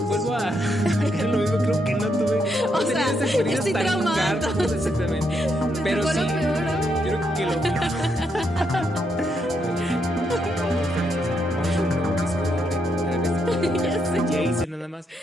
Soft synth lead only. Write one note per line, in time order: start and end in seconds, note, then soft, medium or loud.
0.00 0.41 G#4 loud
0.39 0.94 F5 loud
0.93 1.19 D#5 loud
1.20 1.96 D#5 loud
2.00 2.55 D5 loud
2.54 3.09 C5 loud
3.07 3.87 A#4 medium
4.14 4.69 D#5 loud
4.68 5.22 D5 medium
5.21 5.74 D#5 loud
5.75 6.30 D#5 loud
6.28 7.08 G5 loud
7.09 7.37 G5 loud
7.35 7.64 F5 loud
7.62 8.16 G5 loud
8.43 8.98 F5 loud
8.96 9.51 D#5 loud
9.50 10.58 F5 loud
10.57 11.03 D5 loud
11.03 11.12 D5 medium
11.10 11.63 C5 loud
11.64 12.19 D5 loud
12.17 12.58 D#5 loud
12.71 13.26 G#4 loud
13.25 13.80 F5 loud
13.78 14.60 D#5 loud
14.59 14.64 F5 loud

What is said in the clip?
sí, vuelvo a, a lo mismo, creo que no tuve, no O tenido sea, esta experiencia yo estoy tan hardcore, entonces. exactamente. Me Pero tocó lo peor a mí, Yo creo que lo, lo- Todo está bien, todo está bien. Vamos a hacer un nuevo episodio sobre terapia psicológica Ya para sé. Jason nada más.